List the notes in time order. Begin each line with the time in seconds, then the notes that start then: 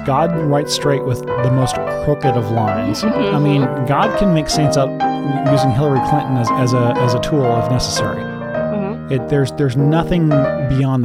Already playing: D2 E5
0.18 D5
0.33 D3 F#3 B3 B4
0.40 C5
0.48 B4
0.56 C5
0.64 B4
0.72 C5
0.78 B4
0.82 D3 F#3 B3
1.27 G1 B4
1.38 D5
1.62 F#5
1.73 D3 G3 B3 E5
1.87 D5
2.23 D3 G3 B3 G5
2.57 F#5
2.67 B1 E5
3.03 D5
3.13 D3 G3 D4 B4
3.61 D3 G3 D4
3.92 D5
4.03 C2 C5
4.14 D#5
4.51 D#3 G3 C4 F5
4.64 D#5
5.00 D#3 G3 C4 G5
5.36 F5
5.46 G#1 D#5
5.57 G5
5.96 D#3 G#3 C4 G#5
6.09 G5
6.47 D#3 G#3 C4 C6
6.86 G#5
6.95 G#1 B4
7.07 D#5
7.44 D#3 G#3 B3 F5
7.57 D#5
7.96 A#1 D3 F3 A#3 C5
8.41 D5
8.54 D#2 D#5
9.18 D#3 G3 A#3
9.79 D#3 G3 A#3
10.31 D#2 D#5
10.44 D5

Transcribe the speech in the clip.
God writes straight with the most crooked of lines. Mm-hmm. I mean, God can make saints out using Hillary Clinton as, as a as a tool if necessary. Mm-hmm. It there's there's nothing beyond